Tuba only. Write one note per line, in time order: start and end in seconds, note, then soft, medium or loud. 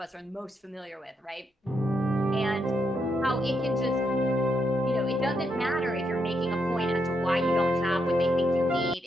1.67 2.59 G1 medium
2.63 2.93 C2 medium
2.95 3.25 E2 medium
3.27 3.57 C2 medium
3.59 5.15 C2 medium
5.20 5.34 C2 medium
5.35 5.42 G1 medium
5.50 8.72 F2 medium
8.70 8.94 D2 medium